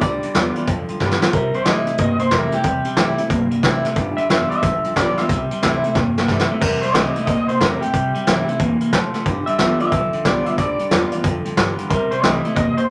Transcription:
0.01 D2 G2 D3 G3 D5, kick, closed hi-hat
0.23 G2 D3, muted upright bass stroke, closed hi-hat
0.34 E2 G2 E3 G3 B3 F4, snare, closed hi-hat
0.55 G2 E3 B3 F4, muted upright bass stroke, closed hi-hat
0.67 F2 G2 D3 F3, kick, closed hi-hat
0.88 G2 F3, muted upright bass stroke, closed hi-hat
1.00 G2 E3 G3 B3 F4, kick, snare
1.11 snare
1.21 G2 E3 B3 F4, muted upright bass stroke, snare
1.33 C3 G3 A#4, kick, closed hi-hat
1.54 C3 G3 C5, muted upright bass stroke, closed hi-hat
1.65 A2 C3 E3 G3 A3 C4 E4 D#5, snare, closed hi-hat
1.87 C3 A3 C4 E4, muted upright bass stroke, closed hi-hat
1.98 G2 C3 A#3 D#5, kick, closed hi-hat
2.19 C3 A#3 C5, muted upright bass stroke, closed hi-hat
2.31 F2 C3 E3 G3 A3 C4 E4 A#4, kick, snare, closed hi-hat
2.52 C3 A3 C4 E4 G4, muted upright bass stroke, closed hi-hat
2.63 E2 C3 G3, kick, closed hi-hat
2.85 C3 G3, muted upright bass stroke, closed hi-hat
2.96 C2 C3 E3 G3 A3 C4 E4, snare, closed hi-hat
3.18 C3 A3 C4 E4, muted upright bass stroke, closed hi-hat
3.30 B1 G2 C3 A#3, kick, closed hi-hat
3.51 C3 A#3, muted upright bass stroke, closed hi-hat
3.63 A1 C3 E3 G3 A3 C4 E4, kick, snare, closed hi-hat
3.85 C3 A3 C4 E4, muted upright bass stroke, snare, closed hi-hat
3.96 G1 G2 D3 G3, kick, closed hi-hat
4.17 G2 D3 E5, muted upright bass stroke, closed hi-hat
4.29 F1 G2 E3 G3 B3 F4 E5, snare, closed hi-hat
4.50 G2 E3 E5, muted upright bass stroke, closed hi-hat
4.63 A1 G2 D3 F3, kick, closed hi-hat
4.84 G2 F3, muted upright bass stroke, closed hi-hat
4.96 B1 G2 E3 G3 B3 F4 D5, kick, snare, closed hi-hat
5.17 G2 E3 B3 F4 E5, muted upright bass stroke, snare, closed hi-hat
5.29 C2 C3 G3, kick, closed hi-hat
5.50 C3 G3, muted upright bass stroke, closed hi-hat
5.62 D2 C3 E3 G3 A3 C4 E4, snare, closed hi-hat
5.84 C3 A3 C4 E4, muted upright bass stroke, closed hi-hat
5.95 E2 G2 C3 A#3, kick, snare
6.16 C3 A#3, muted upright bass stroke, snare
6.28 G2 C3 E3 G3 A3 C4 E4, kick, snare
6.40 snare
6.50 C3 A3 C4 E4, muted upright bass stroke
6.61 E2 C3 G3 A#4, kick, crash
6.82 C3 G3 C5, muted upright bass stroke, closed hi-hat
6.94 C2 C3 E3 G3 A3 C4 E4 D#5, snare, closed hi-hat
7.16 C3 A3 C4 E4, muted upright bass stroke, closed hi-hat
7.26 D2 G2 C3 A#3 D#5, kick, closed hi-hat
7.48 C3 A#3 C5, muted upright bass stroke, closed hi-hat
7.59 E2 C3 E3 G3 A3 C4 E4 A#4, kick, snare, closed hi-hat
7.81 C3 A3 C4 E4 G4, muted upright bass stroke, closed hi-hat
7.93 C2 C3 G3, kick, closed hi-hat
8.14 C3 G3, muted upright bass stroke, closed hi-hat
8.27 G1 C3 E3 G3 A3 C4 E4, snare, closed hi-hat
8.48 C3 A3 C4 E4, muted upright bass stroke, closed hi-hat
8.60 E1 C3 E3 A#3, kick, closed hi-hat
8.81 C3 A#3, muted upright bass stroke, closed hi-hat
8.93 F1 C3 F3 A3, kick, snare, closed hi-hat
9.14 C3 A3, muted upright bass stroke, snare, closed hi-hat
9.26 G1 G2 D3 G3, kick, closed hi-hat
9.46 G2 D3 E5, muted upright bass stroke, closed hi-hat
9.58 A1 G2 E3 G3 B3 F4 E5, snare, closed hi-hat
9.80 G2 E3 B3 F4 E5, muted upright bass stroke, closed hi-hat
9.92 B1 G2 D3 F3, kick, closed hi-hat
10.13 G2 F3, muted upright bass stroke, closed hi-hat
10.25 C2 G2 E3 G3 B3 F4 D5, kick, snare, closed hi-hat
10.46 G2 E3 B3 F4 E5, muted upright bass stroke, closed hi-hat
10.58 D2 G2 D3 G3 D5, kick, closed hi-hat
10.79 G2 D3, muted upright bass stroke, closed hi-hat
10.91 E2 G2 E3 G3 B3 F4, snare, closed hi-hat
11.12 G2 E3 B3 F4, muted upright bass stroke, closed hi-hat
11.24 F2 G2 D3 F3, kick, closed hi-hat
11.45 G2 F3, muted upright bass stroke, closed hi-hat
11.57 G2 E3 G3 B3 F4, kick, snare, closed hi-hat
11.78 G2 E3, muted upright bass stroke, closed hi-hat
11.90 C3 G3 A#4, kick, closed hi-hat
12.11 C3 G3 C5, muted upright bass stroke, closed hi-hat
12.23 C2 C3 E3 G3 A3 C4 E4 D#5, snare, closed hi-hat
12.45 C3 A3 C4 E4, muted upright bass stroke, closed hi-hat
12.56 E2 G2 C3 A#3 D#5, kick, closed hi-hat
12.77 C3 A#3 C5, muted upright bass stroke, closed hi-hat

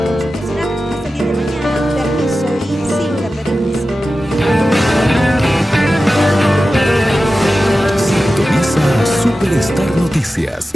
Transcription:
Already playing: D2 F2 A#2 A3 C4
0.06 high bongo, long guiro, maracas
0.21 high timbale, claves
0.34 G1, high bongo, low bongo, high conga, high timbale, low timbale, short guiro, maracas
0.41 A3 A#3 F4
0.47 D#2 G3, short guiro, maracas
0.61 G2 A#3 F4 A4, high bongo, high conga, high timbale, long guiro, claves, maracas
0.77 high conga, maracas
0.91 high bongo, high conga, high timbale, short guiro, maracas
1.05 D2, high bongo, high timbale, short guiro, maracas
1.19 A3 A#3 F4, high bongo, high conga, low conga, high timbale, long guiro, claves, maracas
1.26 A3 A#3 F4
1.33 high bongo, high conga, low conga, maracas
1.47 C2, high bongo, low bongo, high conga, high timbale, low timbale, short guiro, maracas
1.61 A#2 D4, high bongo, high conga, high timbale, short guiro, claves, maracas
1.75 D#3 A#3 D4, high bongo, high conga, high timbale, long guiro, maracas
1.90 high conga, maracas
2.03 D#3 A#3 D4, high bongo, high conga, high timbale, short guiro, claves, maracas
2.18 G2 D#3 A#3 C4 D4, high timbale, short guiro, maracas
2.32 high bongo, high conga, long guiro, maracas
2.47 high conga, high timbale, claves, maracas
2.61 G2, high bongo, low bongo, high conga, high timbale, short guiro, maracas
2.68 D#3 A#3 D4
2.75 G2 A#3, high conga, short guiro, maracas
2.88 A#2 F3 A3 A#3 D4, high bongo, high conga, high timbale, long guiro, claves, maracas
3.03 high conga
3.18 high bongo, high conga, high timbale, short guiro, maracas
3.31 D2, high bongo, high conga, high timbale, short guiro, maracas
3.46 F3 A3 A#3, high bongo, high conga, low conga, high timbale, long guiro, claves, maracas
3.53 F3 A3 A#3
3.60 D2, high conga, low conga
3.74 C2, high bongo, low bongo, high conga, high timbale, low timbale, short guiro, maracas
3.88 D#2 G3, high bongo, high conga, high timbale, short guiro, claves, maracas
4.02 D#3 A#3 D4, high bongo, high conga, high timbale, long guiro, maracas
4.17 high conga
4.31 D#3 A#3 D4, high bongo, high conga, high timbale, short guiro, claves, maracas
4.45 G2 D#3 A#3 D4, high timbale, short guiro, maracas
4.60 G2 C4, high bongo, high conga, long guiro, maracas
4.74 high conga, high timbale, claves
4.88 C2 A#2 D4, high bongo, low bongo, high conga, high timbale, low timbale, short guiro, maracas
4.95 D#3 A#3 D4
5.02 C3 D#4, high conga, short guiro, maracas
5.16 D#3 A#3 C4, high bongo, high conga, high timbale, claves, maracas
5.30 high conga, maracas
5.44 high bongo, high conga, high timbale, short guiro, maracas
5.58 G2, high bongo, high timbale, short guiro, maracas
5.72 D#3 A#3 D4, high bongo, high conga, low conga, high timbale, long guiro, claves, maracas
5.81 D#3 A#3 C4
5.87 F2, high bongo, high conga, low conga, maracas
6.01 G2, high bongo, low bongo, high conga, high timbale, low timbale, short guiro, maracas
6.15 A#2 D4, high bongo, high conga, high timbale, short guiro, claves, maracas
6.29 A3 A#3 F4, high bongo, high timbale, maracas
6.44 high conga
6.57 A3 A#3 F4, high bongo, high conga, high timbale, short guiro, claves, maracas
6.72 D2 A2 A3 A#3 C4 F4, high conga, high timbale, short guiro, maracas
6.86 G2 A#3, high bongo, long guiro, maracas
7.00 F2 A3, high timbale, claves, maracas
7.14 G1, high bongo, low bongo, high conga, high timbale, short guiro, maracas
7.21 A3 A#3 F4
7.28 D2 G3, short guiro, maracas
7.42 A3 A#3 F4, high bongo, high conga, high timbale, long guiro, claves, maracas
7.57 high conga
7.70 high bongo, high conga, high timbale, short guiro, maracas
7.84 D2, high bongo, high timbale, short guiro, maracas
7.98 A3 A#3 F4, high bongo, high conga, low conga, high timbale, long guiro, claves, maracas
8.06 A3 A#3 F4
8.13 C2, maracas
8.27 D2, high bongo, low bongo, high conga, high timbale, low timbale, short guiro, maracas
8.42 A2 C4, high conga, high timbale, short guiro, claves, maracas
8.56 F#3 C4 F4, high bongo, high conga, high timbale, long guiro, maracas
8.70 high conga
8.84 F#3 C4 F4, high bongo, high conga, high timbale, short guiro, claves, maracas
8.98 A1 F#2 F#3 A#3 C4 F4, high timbale, short guiro, maracas
9.12 high bongo, high conga, long guiro, maracas
9.26 high conga, high timbale, claves
9.40 C2, high bongo, low bongo, high conga, high timbale, low timbale, short guiro, maracas
9.48 F#3 C4 F4
9.55 F2 A3, short guiro, maracas
9.69 G2 D#3 A#3 C4 D4, high bongo, high conga, high timbale, long guiro, claves, maracas
9.84 high conga
9.97 high bongo, high conga, high timbale, short guiro, maracas
10.11 C2, high bongo, high conga, high timbale, short guiro, maracas

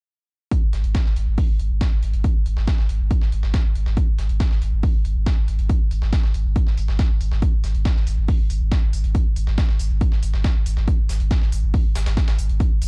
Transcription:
0.52 kick, closed hi-hat
0.62 G#1
0.73 G#1, snare, closed hi-hat, open hi-hat
0.84 G#1, closed hi-hat
0.95 kick, snare, closed hi-hat
1.06 G#1, snare
1.16 G#1, closed hi-hat, open hi-hat
1.27 G#1
1.38 kick, open hi-hat
1.49 G#1
1.59 G#1, closed hi-hat, open hi-hat
1.70 G#1
1.81 kick, snare, closed hi-hat
1.92 G#1
2.03 G#1, closed hi-hat, open hi-hat
2.13 G#1, closed hi-hat
2.24 kick, closed hi-hat
2.35 G#1
2.46 G#1, closed hi-hat, open hi-hat
2.57 G#1, snare
2.67 kick, snare, closed hi-hat
2.78 G#1, snare
2.89 G#1, closed hi-hat, open hi-hat
3.00 G#1
3.11 kick, closed hi-hat
3.21 G#1, snare
3.32 G#1, closed hi-hat, open hi-hat
3.43 G#1, snare
3.54 kick, snare, closed hi-hat
3.64 G#1
3.75 G#1, closed hi-hat, open hi-hat
3.86 G#1, snare
3.97 kick, closed hi-hat
4.08 G#1
4.18 G#1, snare, closed hi-hat, open hi-hat
4.29 G#1, closed hi-hat
4.40 kick, snare, closed hi-hat
4.51 G#1, snare
4.62 G#1, closed hi-hat, open hi-hat
4.72 G#1
4.83 kick, open hi-hat
4.94 G#1
5.05 G#1, closed hi-hat, open hi-hat
5.16 G#1
5.26 kick, snare, closed hi-hat
5.37 G#1
5.48 G#1, closed hi-hat, open hi-hat
5.59 G#1, closed hi-hat
5.70 kick, closed hi-hat
5.80 G#1
5.91 G#1, closed hi-hat, open hi-hat
6.02 G#1, snare
6.13 kick, snare, closed hi-hat
6.24 G#1, snare
6.34 G#1, closed hi-hat, open hi-hat
6.45 G#1
6.56 kick, closed hi-hat
6.67 G#1, snare
6.77 G#1, closed hi-hat, open hi-hat
6.88 G#1, snare
6.99 kick, snare, closed hi-hat
7.10 G#1
7.21 G#1, closed hi-hat, open hi-hat
7.31 G#1, snare
7.42 kick, closed hi-hat
7.53 G#1
7.64 G#1, snare, closed hi-hat, open hi-hat
7.75 G#1, closed hi-hat
7.85 kick, snare, closed hi-hat
7.96 G#1, snare
8.07 G#1, closed hi-hat, open hi-hat
8.18 G#1
8.28 kick, open hi-hat
8.39 G#1
8.50 G#1, closed hi-hat, open hi-hat
8.61 G#1
8.72 kick, snare, closed hi-hat
8.83 G#1
8.93 G#1, closed hi-hat, open hi-hat
9.04 G#1, closed hi-hat
9.15 kick, closed hi-hat
9.26 G#1
9.36 G#1, closed hi-hat, open hi-hat
9.47 G#1, snare
9.58 kick, snare, closed hi-hat
9.69 G#1, snare
9.80 G#1, closed hi-hat, open hi-hat
9.90 G#1
10.01 kick, closed hi-hat
10.12 G#1, snare
10.23 G#1, closed hi-hat, open hi-hat
10.34 G#1, snare
10.44 kick, snare, closed hi-hat
10.55 G#1
10.66 G#1, closed hi-hat, open hi-hat
10.77 G#1, snare
10.88 kick, closed hi-hat
10.98 G#1
11.09 G#1, snare, closed hi-hat, open hi-hat
11.20 G#1, closed hi-hat
11.31 kick, snare, closed hi-hat
11.42 G#1, snare
11.52 G#1, closed hi-hat, open hi-hat
11.63 G#1
11.74 kick, open hi-hat
11.85 G#1
11.95 G#1, snare, closed hi-hat, open hi-hat
12.06 G#1, snare, closed hi-hat
12.17 kick, snare, closed hi-hat
12.28 G#1, snare, closed hi-hat
12.39 G#1, closed hi-hat, open hi-hat
12.49 G#1, closed hi-hat
12.60 kick, closed hi-hat
12.71 G#1
12.82 G#1, closed hi-hat, open hi-hat

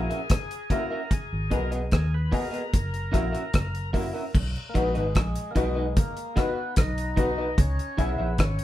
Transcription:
Already playing: A#3 E4 F#4 G#4
0.10 C#4 F#4 A#4 E5, closed hi-hat
0.30 kick, cross-stick, closed hi-hat
0.51 closed hi-hat
0.70 A#3 C#4 E4 F#4 A#4 E5, kick, closed hi-hat
0.91 C#4 F#4 A#4 E5
1.11 G#4, kick, closed hi-hat
1.33 G#1
1.51 B1 B3 F#4 G#4 A#4 D#5, kick, closed hi-hat
1.71 B3 F#4 G#4 D#5, closed hi-hat
1.92 D#2 G#4, kick, cross-stick, closed hi-hat
2.14 B4
2.32 B3 F#4 G#4 A#4 D#5, kick, open hi-hat
2.51 B3 F#4 G#4 D#5, closed hi-hat
2.74 F#1, kick, closed hi-hat
2.94 closed hi-hat
3.12 A#1 A#3 C#4 E4 F#4 A#4 E5, kick, cross-stick, closed hi-hat
3.32 C#4 F#4 A#4 E5, closed hi-hat
3.54 F#1, kick, cross-stick, closed hi-hat
3.75 closed hi-hat
3.93 A#3 C#4 E4 F#4 A#4 E5, kick, open hi-hat
4.13 C#4 F#4 A#4 E5
4.35 B1, kick, crash
4.56 closed hi-hat
4.69 A#3
4.74 A#1 G#3 B3 D#4 F#4 B4 D#5, kick, closed hi-hat
4.95 G#1 D#4 F#4 B4 D#5, closed hi-hat
5.15 A#1, kick, cross-stick, closed hi-hat
5.36 closed hi-hat
5.51 A#3
5.55 B1 B3 D#4 F#4 B4 D#5, kick, closed hi-hat
5.59 G#3
5.75 D#4 F#4 B4 D#5
5.97 A#3, kick, closed hi-hat
6.17 closed hi-hat
6.36 B3 D#4 F#4 B4 D#5, kick, cross-stick, closed hi-hat
6.76 B1 D#4, kick, cross-stick, closed hi-hat
6.98 closed hi-hat
7.16 B3 D#4 F#4 B4 D#5, kick, closed hi-hat
7.38 D#4 F#4 B4 D#5
7.58 C#2 C#4, kick, closed hi-hat
7.79 closed hi-hat
7.98 B1 B3 C#4 E4 G#4 C#5 E5, kick, closed hi-hat
8.18 A#1 E4 G#4 C#5 E5
8.38 G#1 C#4, kick, cross-stick, closed hi-hat
8.59 closed hi-hat

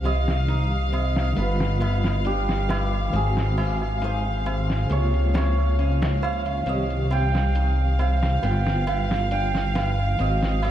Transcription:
Already playing: C2 D#3 G3 C4 G4 F5
0.04 C4 D#5, closed hi-hat, tabla na
0.28 snare, tabla na
0.48 D#4, closed hi-hat, tabla na
0.92 C4, closed hi-hat, tabla na
1.16 snare, tabla na
1.33 D3 G3 B3, closed hi-hat
1.37 G1 B3 B4, tabla na
1.42 F4
1.60 snare
1.80 B3, closed hi-hat, tabla na
2.04 snare, tabla na
2.25 D4 G4, closed hi-hat, tabla na
2.49 snare
2.69 B4, snare, closed hi-hat, tabla na
2.94 tabla na
3.10 G#1 D#3 G#3 C4, closed hi-hat
3.14 C4 G#4, tabla na
3.19 F#4
3.37 snare
3.57 C4, open hi-hat, tabla na
3.82 tabla na
4.01 D#4 C5, closed hi-hat, tabla na
4.46 C4, closed hi-hat, tabla na
4.70 snare, tabla na
4.86 C3 C#3 G#3
4.90 C#2 A#3 C#5, closed hi-hat, tabla na
4.96 F4
5.14 closed hi-hat
5.34 C4 C#5, snare, closed hi-hat, tabla na
5.58 tabla na
5.79 C#4, closed hi-hat, tabla na
6.02 snare, closed hi-hat
6.22 C5 F5, tabla na
6.46 closed hi-hat, tabla na
6.63 C2 D#3 G3 C4, closed hi-hat
6.67 C4 D#5 F5, tabla na
6.73 G4
6.90 closed hi-hat
7.10 C4 G5, closed hi-hat, tabla na
7.35 snare, tabla na
7.55 D#4, closed hi-hat, tabla na
7.99 C4 F5, closed hi-hat, tabla na
8.23 snare, tabla na
8.39 D3 G3 B3, closed hi-hat, tabla na
8.43 G1 B3 G5
8.49 F4
8.67 snare
8.87 B3 F5, closed hi-hat, tabla na
9.11 snare, tabla na
9.31 D4 G5, closed hi-hat, tabla na
9.55 snare
9.75 B4 F5, snare, closed hi-hat, tabla na
9.99 tabla na
10.15 D#3 G#3, closed hi-hat, tabla na
10.19 G#1 C4 D#5
10.25 F#4
10.43 snare
10.63 C4 D#5, open hi-hat, tabla na

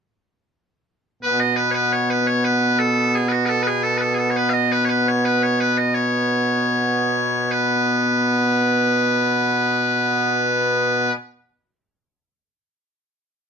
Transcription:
1.23 B2 B3 B4
1.40 D#5
1.56 B4
1.71 B4 C#5
1.92 C#5
2.10 B4
2.27 C#5
2.44 B4
2.79 A4
3.15 G#4
3.29 F#4 B4
3.46 A4 B4
3.63 B4
3.67 G#4
3.83 A4
3.98 A4 B4
4.14 G#4
4.18 A4
4.30 C#5
4.36 B4
4.49 D#5 F5
4.72 B4
4.85 C#5
4.89 B4
5.08 C#5
5.25 B4
5.43 C#5
5.60 B4
5.77 D#5
5.94 C#5
7.51 B4

